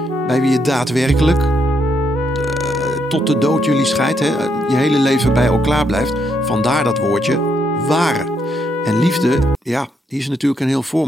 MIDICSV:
0, 0, Header, 1, 4, 480
1, 0, Start_track
1, 0, Tempo, 689655
1, 758, Time_signature, 6, 3, 24, 8
1, 6647, End_track
2, 0, Start_track
2, 0, Title_t, "Flugelhorn"
2, 0, Program_c, 0, 56
2, 59, Note_on_c, 0, 66, 82
2, 553, Note_off_c, 0, 66, 0
2, 777, Note_on_c, 0, 68, 80
2, 1253, Note_on_c, 0, 69, 78
2, 1264, Note_off_c, 0, 68, 0
2, 1498, Note_on_c, 0, 71, 92
2, 1509, Note_off_c, 0, 69, 0
2, 2208, Note_off_c, 0, 71, 0
2, 2219, Note_on_c, 0, 73, 91
2, 2940, Note_on_c, 0, 68, 92
2, 2951, Note_off_c, 0, 73, 0
2, 3657, Note_on_c, 0, 69, 78
2, 3667, Note_off_c, 0, 68, 0
2, 3940, Note_off_c, 0, 69, 0
2, 4140, Note_on_c, 0, 71, 79
2, 4385, Note_on_c, 0, 73, 96
2, 4395, Note_off_c, 0, 71, 0
2, 5104, Note_on_c, 0, 68, 85
2, 5114, Note_off_c, 0, 73, 0
2, 5811, Note_off_c, 0, 68, 0
2, 5826, Note_on_c, 0, 71, 87
2, 6548, Note_on_c, 0, 68, 79
2, 6559, Note_off_c, 0, 71, 0
2, 6647, Note_off_c, 0, 68, 0
2, 6647, End_track
3, 0, Start_track
3, 0, Title_t, "Tine electric piano"
3, 0, Program_c, 1, 4
3, 0, Control_c, 1, 64, 127
3, 0, Note_on_c, 1, 52, 58
3, 0, Note_on_c, 1, 62, 49
3, 0, Note_on_c, 1, 66, 48
3, 0, Note_on_c, 1, 68, 62
3, 725, Note_off_c, 1, 52, 0
3, 732, Note_off_c, 1, 62, 0
3, 740, Note_off_c, 1, 66, 0
3, 744, Note_on_c, 1, 49, 54
3, 760, Note_on_c, 1, 61, 52
3, 768, Control_c, 1, 64, 0
3, 772, Note_off_c, 1, 68, 0
3, 776, Note_on_c, 1, 64, 47
3, 792, Note_on_c, 1, 71, 64
3, 881, Control_c, 1, 64, 127
3, 2163, Note_off_c, 1, 49, 0
3, 2171, Note_off_c, 1, 61, 0
3, 2179, Note_off_c, 1, 64, 0
3, 2184, Note_on_c, 1, 54, 58
3, 2187, Note_off_c, 1, 71, 0
3, 2204, Note_on_c, 1, 64, 47
3, 2207, Control_c, 1, 64, 0
3, 2217, Note_on_c, 1, 68, 46
3, 2235, Note_on_c, 1, 57, 61
3, 2333, Control_c, 1, 64, 127
3, 3603, Note_off_c, 1, 54, 0
3, 3613, Note_off_c, 1, 64, 0
3, 3618, Note_on_c, 1, 47, 55
3, 3620, Note_off_c, 1, 68, 0
3, 3626, Note_off_c, 1, 57, 0
3, 3634, Note_on_c, 1, 57, 49
3, 3647, Control_c, 1, 64, 0
3, 3651, Note_on_c, 1, 62, 51
3, 3670, Note_on_c, 1, 73, 66
3, 3786, Control_c, 1, 64, 127
3, 5040, Note_off_c, 1, 47, 0
3, 5048, Note_off_c, 1, 57, 0
3, 5057, Note_off_c, 1, 62, 0
3, 5061, Note_on_c, 1, 52, 50
3, 5066, Note_off_c, 1, 73, 0
3, 5076, Note_on_c, 1, 62, 48
3, 5087, Control_c, 1, 64, 0
3, 5093, Note_on_c, 1, 66, 55
3, 5109, Note_on_c, 1, 68, 62
3, 5222, Control_c, 1, 64, 127
3, 6482, Note_off_c, 1, 52, 0
3, 6490, Note_off_c, 1, 62, 0
3, 6498, Note_off_c, 1, 66, 0
3, 6505, Note_on_c, 1, 49, 53
3, 6506, Note_off_c, 1, 68, 0
3, 6522, Note_on_c, 1, 61, 48
3, 6527, Control_c, 1, 64, 0
3, 6538, Note_on_c, 1, 64, 54
3, 6555, Note_on_c, 1, 71, 61
3, 6647, Note_off_c, 1, 49, 0
3, 6647, Note_off_c, 1, 61, 0
3, 6647, Note_off_c, 1, 64, 0
3, 6647, Note_off_c, 1, 71, 0
3, 6647, End_track
4, 0, Start_track
4, 0, Title_t, "Fingered electric bass"
4, 0, Program_c, 2, 33
4, 0, Note_on_c, 2, 40, 81
4, 734, Note_off_c, 2, 40, 0
4, 762, Note_on_c, 2, 37, 73
4, 2211, Note_off_c, 2, 37, 0
4, 2211, Note_on_c, 2, 30, 91
4, 3617, Note_off_c, 2, 30, 0
4, 3646, Note_on_c, 2, 35, 74
4, 5082, Note_off_c, 2, 35, 0
4, 5082, Note_on_c, 2, 40, 78
4, 6492, Note_off_c, 2, 40, 0
4, 6528, Note_on_c, 2, 37, 84
4, 6647, Note_off_c, 2, 37, 0
4, 6647, End_track
0, 0, End_of_file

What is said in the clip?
bij wie je daadwerkelijk eh, tot de dood jullie scheidt, hè, je hele leven bij elkaar blijft. Vandaar dat woordje ware. En liefde, ja, die is natuurlijk een heel vorm.